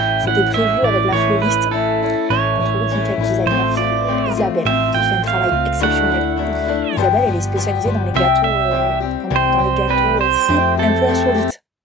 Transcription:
Already playing: picked electric bass A1, steel-string acoustic guitar A2 E3 A3 C#4 E4, pedal steel guitar G5
0.23 picked electric bass A1, steel-string acoustic guitar C#4 E4, pedal steel guitar F#5
0.28 steel-string acoustic guitar A3
0.54 steel-string acoustic guitar E3 A3 C#4 E4, pedal steel guitar E5
0.82 picked electric bass A1, steel-string acoustic guitar A3 C#4 E4, pedal steel guitar D5
1.12 picked electric bass A1, steel-string acoustic guitar A2 E3 A3 C#4 E4, pedal steel guitar C#5
1.42 steel-string acoustic guitar A3 C#4 E4, pedal steel guitar B4
1.71 steel-string acoustic guitar E3 A3 C#4 E4, pedal steel guitar A4
2.02 steel-string acoustic guitar A3 C#4 E4
2.30 picked electric bass A1, steel-string acoustic guitar A2 E3 A3 C#4 E4, pedal steel guitar C#5
2.60 picked electric bass A1, steel-string acoustic guitar A3 C#4 E4
2.90 steel-string acoustic guitar E3 A3 C#4 E4
3.18 picked electric bass A1, steel-string acoustic guitar E4
3.22 steel-string acoustic guitar A3 C#4
3.46 picked electric bass A1, steel-string acoustic guitar A2 F3, pedal steel guitar C5
3.51 steel-string acoustic guitar A3 C4 F4
3.77 steel-string acoustic guitar A3 C4 F4, pedal steel guitar D5
4.07 steel-string acoustic guitar F3 A3 C4 F4
4.37 steel-string acoustic guitar A3 C4 F4
4.65 picked electric bass A1, steel-string acoustic guitar A2 F3 A3 C4 F4, pedal steel guitar E5
4.94 picked electric bass A1, steel-string acoustic guitar A3 C4 F4, pedal steel guitar G5
5.22 steel-string acoustic guitar F3 A3 C4 F4
5.27 pedal steel guitar F5
5.51 picked electric bass C#2, steel-string acoustic guitar A3 C4 F4
5.80 picked electric bass D2, steel-string acoustic guitar D3 F#3 A3 D4 E4, pedal steel guitar F#5
6.09 steel-string acoustic guitar A3 D4 E4
6.36 steel-string acoustic guitar F#3 A3 D4 E4
6.67 steel-string acoustic guitar A3 D4 E4
6.96 picked electric bass G1, steel-string acoustic guitar G2 D3 F3 G3 B3 G4
7.26 picked electric bass G1, steel-string acoustic guitar F3 G3 B3 G4
7.55 steel-string acoustic guitar F3 G3 B3 G4
7.84 picked electric bass G1, steel-string acoustic guitar F3 G3 B3 G4
8.14 picked electric bass C2, steel-string acoustic guitar C3 E3 G3 C4 G4, pedal steel guitar E5
8.43 steel-string acoustic guitar G3 C4 G4, pedal steel guitar E5
8.71 steel-string acoustic guitar E3 G3 C4 G4
9.00 steel-string acoustic guitar G3 C4 G4
9.30 picked electric bass C2, steel-string acoustic guitar C3 E3 G3 C4 G4
9.36 pedal steel guitar C5
9.59 picked electric bass C2, steel-string acoustic guitar G3 C4 G4
9.88 steel-string acoustic guitar E3 G3 C4 G4, pedal steel guitar B4
10.17 steel-string acoustic guitar G3 C4 G4, pedal steel guitar C5
10.48 picked electric bass F2, steel-string acoustic guitar F3 A3 C4 G4
10.77 steel-string acoustic guitar A3 C4 G4, pedal steel guitar A4
11.07 steel-string acoustic guitar F3 A3 C4 G4
11.36 steel-string acoustic guitar A3 C4 G4

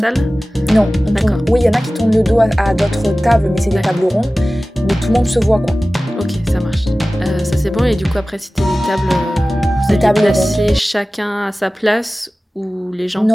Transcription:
0.15 fingered electric bass C2, tine electric piano F3 D4 D#4 A#4, kick, closed hi-hat
0.42 closed hi-hat
0.55 fingered electric bass C2, tine electric piano F3 D4 D#4 A#4, closed hi-hat
0.68 fingered electric bass A#1, snare, clap, closed hi-hat
0.81 tine electric piano F3 D4 D#4 A#4
0.94 fingered electric bass C2, kick, closed hi-hat
1.07 closed hi-hat
1.21 fingered electric bass C3, kick, closed hi-hat
1.34 tine electric piano F3 D4 D#4 A#4
1.47 kick, closed hi-hat
1.60 fingered electric bass F2, closed hi-hat
1.73 fingered electric bass C3, snare, clap, closed hi-hat
1.86 tine electric piano F3 D4 D#4 A#4, closed hi-hat
2.00 fingered electric bass G2, closed hi-hat
2.13 fingered electric bass A1, closed hi-hat
2.26 fingered electric bass A#1, tine electric piano G#3 C#4 D#4 C5, kick, closed hi-hat
2.52 kick, closed hi-hat
2.65 fingered electric bass A#1, tine electric piano G#3 C#4 D#4 C5, closed hi-hat
2.79 fingered electric bass G#1, snare, clap, closed hi-hat
2.92 tine electric piano G#3 C#4 D#4 C5
3.04 fingered electric bass D2, tine electric piano G3 E4 F4 C5, closed hi-hat
3.18 closed hi-hat
3.31 fingered electric bass D3, kick, closed hi-hat
3.44 tine electric piano G3 E4 F4 C5
3.57 tine electric piano D5 G5, kick, closed hi-hat
3.71 fingered electric bass A2, tine electric piano C5 F5, closed hi-hat
3.83 fingered electric bass D3, snare, clap, closed hi-hat
3.97 tine electric piano B4 E5, closed hi-hat
4.10 fingered electric bass A#2, tine electric piano A4 D5, closed hi-hat
4.23 fingered electric bass B1, tine electric piano G4 C5, closed hi-hat
4.36 fingered electric bass C2, tine electric piano A#3 D#4 F4 D5, kick, closed hi-hat
4.63 closed hi-hat
4.76 fingered electric bass C2, tine electric piano A#3 D#4 F4 D5, closed hi-hat
4.89 fingered electric bass A#1, snare, clap, closed hi-hat
5.02 tine electric piano A#3 D#4 F4 D5
5.15 fingered electric bass C2, kick, closed hi-hat
5.28 closed hi-hat
5.42 fingered electric bass C3, kick, closed hi-hat
5.55 tine electric piano A#3 D#4 F4 D5
5.68 kick, closed hi-hat
5.81 fingered electric bass F2, closed hi-hat
5.94 fingered electric bass C3, snare, clap, closed hi-hat
6.07 tine electric piano A#3 D#4 F4 D5, closed hi-hat
6.21 fingered electric bass G2, closed hi-hat
6.34 fingered electric bass A1, closed hi-hat
6.47 fingered electric bass A#1, tine electric piano G#3 C#4 D#4 C5, kick, closed hi-hat
6.60 closed hi-hat
6.73 kick, closed hi-hat
6.86 fingered electric bass A#1, tine electric piano G#3 C#4 D#4 C5, closed hi-hat
7.00 fingered electric bass G#1, snare, clap, closed hi-hat
7.13 tine electric piano G#3 C#4 D#4 C5, closed hi-hat
7.26 fingered electric bass D2, tine electric piano G3 E4 F4 C5, closed hi-hat
7.39 closed hi-hat
7.53 fingered electric bass D3, kick, closed hi-hat
7.65 tine electric piano G3 E4 F4 C5
7.79 fingered electric bass D3, kick, closed hi-hat
7.92 fingered electric bass D2, closed hi-hat
8.05 kick, snare
8.58 fingered electric bass C2, tine electric piano A#3 D#4 F4 D5, soft synth lead A#5, kick, closed hi-hat, crash
8.84 closed hi-hat, muted conga
8.97 fingered electric bass C2, closed hi-hat
9.10 tine electric piano A#3 D#4 F4 D5, snare, clap, closed hi-hat, high conga
9.36 fingered electric bass C2, soft synth lead G5, kick, closed hi-hat
9.49 tine electric piano A#3 D#4 F4 D5, closed hi-hat
9.63 kick, closed hi-hat, muted conga
9.76 fingered electric bass C2
9.89 fingered electric bass C3, tine electric piano A#3 D#4 F4 D5, soft synth lead D#5, kick, closed hi-hat, muted conga, low conga
10.03 closed hi-hat
10.16 snare, clap, closed hi-hat, high conga
10.28 fingered electric bass C2, tine electric piano A#3 D#4 F4 D5, closed hi-hat, high conga
10.42 fingered electric bass G#1, closed hi-hat
10.55 fingered electric bass A1, closed hi-hat
10.68 fingered electric bass A#1, tine electric piano G#3 C#4 D#4 C5, soft synth lead C#5, kick, closed hi-hat

